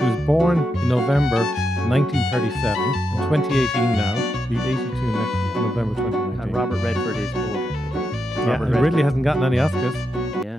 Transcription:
Already playing: D5
0.00 F#3 A3 D4 F#4
0.18 D2
0.39 F#3 A3 D4 F#4
0.55 F#3 A3 D4 F#4
0.74 F#2 C#5
0.96 F#3 A3 C#4 F#4 F5
1.13 C#2 F#5
1.36 F#3 A3 C#4 F#4 A5
1.55 F#2 G#5
1.76 F#3 A3 C#4 F#4
1.94 F#3 A3 C#4 F#4
2.14 F#2 F#5
2.33 F#3 A3 C#4 F#4 G#5
2.51 C#2 A5
2.75 F#3 A3 C#4 F#4 B5
2.93 F#2 A5
3.17 F#3 A3 C#4 F#4
3.35 F#3 A3 C#4 F#4
3.50 B1 C#5
3.74 F#3 B3 D4 F#4 F5
3.93 F#2 F#5
4.16 F#3 B3 D4 F#4 D5
4.34 B1 C#5
4.54 F#3 B3 D4 F#4 D5
4.72 F#3 B3 D4 C#5
4.77 F#4
4.92 B1 B4
5.14 F#3 B3 D4 F#4
5.33 F#2
5.55 F#3 B3 D4 F#4
5.75 B1
5.95 F#3 B3 D4 F#4
6.11 F#3 B3 D4 F#4
6.32 B1
6.54 F#3 B3 D4 F#4
6.71 F#2 D5
6.95 F#3 B3 D4 F#4 C#5
7.14 B1 D5
7.34 F#3 B3 D4 F#4 C#5
7.53 F#3 B3 D4 F#4 B4
7.70 D2
7.74 A4
7.93 F#3 A3 D4 F#4 C#5
8.12 A1 D5
8.35 F#3 A3 D4 F#4
8.53 D2
8.73 F#3 A3 D4 F#4
8.92 F#3 A3 D4 F#4
9.10 B1
9.33 F#3 B3 D4 F#4
9.52 F#2 D5
9.73 F#3 B3 D4 F#4 C#5
9.93 B1 D5
10.13 F#3 B3 D4 F#4 C#5
10.33 F#3 B3 D4 F#4 B4

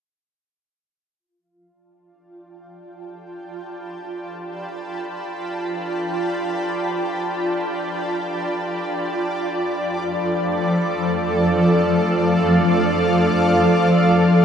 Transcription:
1.19 F4
1.63 D5 A5
1.74 G5
2.84 B5
9.02 F3
9.35 A4
10.08 F5

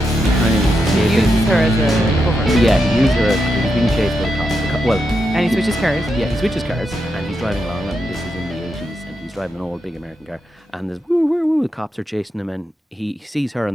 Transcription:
Already playing: D1 D2 D3
0.04 snare, open hi-hat
0.25 B0 B1 B2, kick, open hi-hat
0.64 E1 E2 E3, kick, open hi-hat
0.85 snare, open hi-hat
1.25 A1 A2 A3, kick, snare, open hi-hat
1.46 A1 A2 A3, high tom
1.88 snare
1.98 mid tom
2.07 D1 D2 D3, mid tom
2.46 B0 B1 B2 A4, snare
2.56 B4, floor tom
2.67 B0 B1 B2 D5, kick, crash
3.05 E1 E2 E3 E5, kick
3.27 B0 B1 B2, snare, open hi-hat
3.65 D5
3.87 D1 D2 D3 D5, kick, open hi-hat
4.25 E5
4.49 snare, open hi-hat
4.87 F#5, snare
5.09 A1 A2 A3, kick, open hi-hat
5.47 E5
5.70 D1 D2 D3, snare, open hi-hat
6.08 B0 B1 B2 D5, kick
6.30 D1 D2 D3, kick, open hi-hat
6.70 B0 B1 B4
6.91 E1 E2 E3, snare, open hi-hat
7.29 A4, snare
7.40 B4
7.51 E1 E2 E3 D5, kick, open hi-hat
7.89 A1 A2 A3 E5, kick
8.13 E1 E2 E3, snare, open hi-hat
8.51 D5
8.73 G1 G2 G3 E5, kick, open hi-hat
9.34 snare, open hi-hat
9.74 B4
9.95 D1 D2 D3, kick, open hi-hat
10.56 G1 G2 G3, snare, open hi-hat
10.95 D1 D2 D3, kick
11.17 open hi-hat
11.55 E1 E2 E3, kick
11.77 G1 G2 G3, high tom
12.16 mid tom
12.27 floor tom

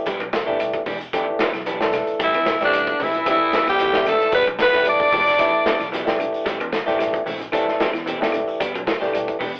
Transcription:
0.06 E1 E3 G3 B3 D4 G4, kick, closed hi-hat, shekere
0.20 B1, muted clean electric guitar stroke, closed hi-hat, high conga, claves
0.33 E3, muted clean electric guitar stroke, kick, snare, closed hi-hat, shekere
0.46 E1 E3 A3 B3 D4 G4, high conga, shekere
0.59 G3, closed hi-hat, claves, shekere
0.73 muted clean electric guitar stroke, kick, closed hi-hat
0.86 E1 E3 D4 G4, kick, open hi-hat, high conga, low conga, shekere
1.00 muted clean electric guitar stroke, closed hi-hat, shekere
1.13 D3 E3 A3 B3 D4 G4, kick, closed hi-hat, claves, shekere
1.27 muted clean electric guitar stroke
1.39 E3 B3 D4 G4, snare, closed hi-hat, high conga, shekere
1.53 B1 E3, muted clean electric guitar stroke, snare, closed hi-hat, claves, shekere
1.66 E3 B3 D4 G4 A5, closed hi-hat, high conga, shekere
1.80 E3 A3 D4 A4, muted clean electric guitar stroke, snare, closed hi-hat, high conga
1.93 D3, snare, closed hi-hat, low conga, claves, shekere
2.07 muted clean electric guitar stroke, muted fingered electric bass stroke, closed hi-hat, shekere
2.19 A1 E3 G3 A3 E4 G4, muted clean electric guitar stroke, kick, closed hi-hat, shekere
2.24 E3 E4
2.34 E2, muted clean electric guitar stroke, closed hi-hat, high conga, claves
2.46 E3, muted fingered electric bass stroke, muted clean electric guitar stroke, kick, snare, closed hi-hat, shekere
2.60 A1 E3 G3 A3 C4 D4 G4, snare, closed hi-hat, shekere
2.65 D3 D4
2.73 G3, closed hi-hat, claves, shekere
2.87 muted clean electric guitar stroke, kick, closed hi-hat
3.00 A1 E3 A3 C4 E4 G4, open hi-hat, high conga, low conga, shekere
3.13 muted clean electric guitar stroke, closed hi-hat, high conga, shekere
3.25 D3 E3 A3 C4 D4 G4, kick, closed hi-hat, low conga, claves, shekere
3.29 E4
3.40 muted clean electric guitar stroke
3.53 E3 A3 C4, muted clean electric guitar stroke, snare, closed hi-hat, high conga, shekere
3.67 E2 E3 G3 G4, muted clean electric guitar stroke, snare, closed hi-hat, claves, shekere
3.73 G4
3.79 E3 A3, muted clean electric guitar stroke, closed hi-hat, high conga, shekere
3.93 E3 A3 D4 E4, muted clean electric guitar stroke, snare
4.05 D3 A3 A4, snare, closed hi-hat, low conga, claves, shekere
4.12 A4
4.20 muted clean electric guitar stroke, muted fingered electric bass stroke, snare, shekere
4.32 E1 E3 G3 B3 D4 G4 B4, kick, closed hi-hat, shekere
4.36 B4
4.46 B1, muted clean electric guitar stroke, closed hi-hat, high conga, claves
4.59 E3 B3 B4, muted fingered electric bass stroke, muted clean electric guitar stroke, kick, snare, closed hi-hat, shekere
4.73 E1 E3 G3 A3 B3 D4 G4, snare, shekere
4.85 G3 D4 D5, closed hi-hat, claves, shekere
4.89 D5
5.00 muted clean electric guitar stroke, kick, closed hi-hat
5.12 E1 E3 B3 D4 G4, kick, open hi-hat, high conga, low conga, shekere
5.25 muted clean electric guitar stroke, snare, closed hi-hat, high conga, shekere
5.38 D3 E3 A3 B3 D4 E4 G4, muted clean electric guitar stroke, kick, closed hi-hat, claves, shekere
5.53 muted clean electric guitar stroke
5.65 E3 B3 D4 G4, snare, closed hi-hat, high conga, shekere
5.80 B1 E3, muted clean electric guitar stroke, snare, closed hi-hat, claves, shekere
5.92 E3 B3 D4 G4, snare, closed hi-hat, high conga, shekere
6.05 E3 A3 D4 G4, muted clean electric guitar stroke, snare, closed hi-hat, high conga
6.19 D3, closed hi-hat, low conga, claves, shekere
6.33 muted clean electric guitar stroke, muted fingered electric bass stroke, closed hi-hat, shekere
6.45 A1 E3 G3 A3 C4 G4, kick, snare, closed hi-hat, shekere
6.60 E2, muted clean electric guitar stroke, closed hi-hat, high conga, claves
6.72 E3, muted clean electric guitar stroke, muted fingered electric bass stroke, kick, snare, closed hi-hat, shekere
6.86 A1 E3 G3 A3 C4 D4 G4, snare, closed hi-hat, shekere
6.99 G3, snare, closed hi-hat, claves, shekere
7.13 muted clean electric guitar stroke, kick, closed hi-hat
7.26 A1 E3 A3 C4, open hi-hat, high conga, low conga, shekere
7.40 muted clean electric guitar stroke, closed hi-hat, high conga, shekere
7.52 D3 E3 A3 C4 D4 G4 A4, kick, closed hi-hat, claves, shekere
7.68 muted clean electric guitar stroke, snare
7.80 E3 A3 C4 G4, snare, closed hi-hat, high conga, shekere
7.93 E2 E3, muted clean electric guitar stroke, snare, closed hi-hat, claves, shekere
8.06 E3 A3 C4 G4, closed hi-hat, high conga, shekere
8.20 E3 A3 D4 G4, muted clean electric guitar stroke, snare, high conga
8.32 D3, closed hi-hat, low conga, claves, shekere
8.48 muted clean electric guitar stroke, muted fingered electric bass stroke, shekere
8.60 E1 G3 B3 D4 G4, kick, closed hi-hat, shekere
8.74 B1, muted clean electric guitar stroke, closed hi-hat, high conga, claves
8.86 E3, muted clean electric guitar stroke, muted fingered electric bass stroke, kick, snare, closed hi-hat, shekere
9.00 E1 E3 G3 A3 D4 G4, snare, shekere
9.13 G3, closed hi-hat, claves, shekere
9.27 muted clean electric guitar stroke, kick, closed hi-hat
9.39 E1 E3 B3 D4 G4, kick, open hi-hat, high conga, low conga, shekere
9.54 muted clean electric guitar stroke, closed hi-hat, shekere

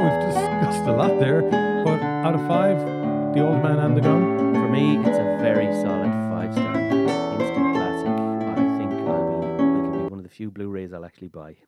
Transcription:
Already playing: G#4
0.02 E2
0.35 G#4
0.51 G#3
0.85 D4
1.01 E2 G4
1.51 G#3 G#4
1.87 A4
2.02 D3
2.37 F#4
2.53 D4 C5
2.87 C5
3.03 A2
3.38 F#4
3.53 C3
3.87 B2
4.02 A2 A3 C#4 G4 C#5
4.38 C#4
4.54 A3 C#5
4.89 G4
5.04 E2 G#3 D4 G#4 B4
5.39 D4
5.55 G#3 B4
5.89 G#4
6.04 A2
6.40 E4
6.56 C4
6.74 E4
6.90 C#4 G4
7.05 E2 A4
7.40 E4 C5
7.56 C#4
7.75 A4
8.06 A2
8.41 E4
8.56 C#4 E4
8.91 G4
9.06 E2
9.42 E4
9.59 C#4
9.93 G4

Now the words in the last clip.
We've discussed a lot there. Mm-hmm. But out of five, The Old Man and the Gun. For me, it's a very solid five star movie. Instant classic. I think I'll be it'll be one of the few Blu-rays I'll actually buy.